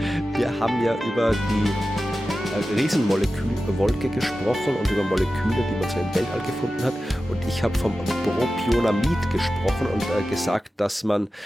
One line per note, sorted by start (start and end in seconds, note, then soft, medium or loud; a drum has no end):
0.00 1.26 G1 medium
0.00 0.92 D3 medium
0.00 1.30 G3 medium
0.00 3.21 G3 medium
0.00 7.08 A3 medium
0.00 0.34 D4 soft
0.00 1.27 D4 medium
0.00 0.65 G4 medium
0.35 1.63 D4 medium
0.35 0.44 G4 medium
0.66 1.95 G4 medium
0.66 1.00 A4 medium
1.00 2.91 A3 medium
1.00 1.33 C5 medium
1.29 3.19 G1 medium
1.29 3.24 G3 medium
1.29 3.22 C4 medium
1.29 snare medium
1.33 1.65 B4 medium
1.48 snare soft
1.64 2.27 D4 soft
1.64 1.97 A4 medium
1.64 snare medium
1.80 snare medium
1.96 2.30 G4 medium
1.96 snare medium
2.12 snare medium
2.27 3.57 D4 soft
2.27 2.97 F#4 medium
2.27 snare medium
2.45 snare medium
2.61 snare medium
2.77 snare medium
2.92 4.85 A3 soft
2.92 snare medium
3.09 snare medium
3.23 5.13 F#1 medium
3.23 7.06 D3 medium
3.23 5.18 F#3 medium
3.23 7.07 D4 medium
3.23 kick medium
3.23 closed hi-hat medium
3.57 4.20 D4 soft
3.57 closed hi-hat soft
3.89 4.52 F#4 medium
3.89 kick medium
3.89 closed hi-hat soft
4.21 5.49 D4 medium
4.21 4.55 F#4 medium
4.21 snare medium
4.21 closed hi-hat medium
4.54 5.82 F#4 medium
4.54 4.84 A4 medium
4.54 closed hi-hat soft
4.85 6.78 A3 medium
4.85 5.17 C5 medium
4.85 kick medium
4.85 closed hi-hat medium
5.17 7.07 F#1 medium
5.17 5.51 B4 medium
5.17 kick loud
5.17 closed hi-hat medium
5.50 6.13 D4 medium
5.50 5.81 A4 medium
5.50 closed hi-hat soft
5.82 6.16 G4 medium
5.82 closed hi-hat soft
6.13 7.17 D4 medium
6.13 6.84 F#4 medium
6.13 snare loud
6.13 closed hi-hat medium
6.46 7.17 F#4 medium
6.46 closed hi-hat soft
6.79 8.71 A3 medium
6.79 closed hi-hat medium
7.08 9.00 F1 medium
7.08 9.03 F2 medium
7.08 10.56 F3 medium
7.08 10.56 A3 medium
7.08 10.56 C4 medium
7.08 kick loud
7.08 closed hi-hat medium
7.42 8.06 C4 medium
7.42 closed hi-hat soft
7.74 8.39 F4 medium
7.74 kick medium
7.74 closed hi-hat medium
8.06 9.36 C4 medium
8.06 snare medium
8.06 closed hi-hat medium
8.11 8.42 F4 medium
8.40 9.66 F4 medium
8.40 8.71 A4 medium
8.40 closed hi-hat soft
8.71 10.56 A3 medium
8.71 9.03 C5 medium
8.71 kick medium
8.71 closed hi-hat medium
9.03 10.56 F1 medium
9.03 10.56 F2 medium
9.03 9.35 B4 medium
9.03 kick loud
9.03 closed hi-hat medium
9.37 9.99 C4 medium
9.37 9.67 A4 medium
9.37 closed hi-hat soft
9.67 10.32 F4 medium
9.67 10.01 G4 medium
9.67 kick medium
9.67 closed hi-hat medium
10.00 10.56 C4 medium
10.00 10.56 G4 loud
10.00 10.56 A4 medium
10.00 snare medium
10.00 closed hi-hat medium
10.33 10.56 F4 medium
10.33 closed hi-hat medium